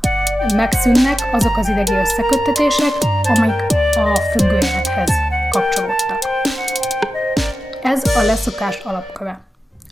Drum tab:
CC |------------------------------------------------|------------------------------------------------|------------------------------------------------|------------------------------------------------|
HH |x-----x-----x-----x-----x-----x-----x-----------|x-----x-----x-----x-----x-----x-----x--x--------|x-----x-----x-----x-----x-----x-----x-----------|x-----x-----x-----x-----x-----x-x-x-x-----------|
SD |------------------------o-----------------------|------------------------o-----------------------|------------------------o-----------------------|------------------------o--------------r--------|

CC |------------------x-----------------------------|
HH |------------------------------------------------|
SD |o-----------------------------------------------|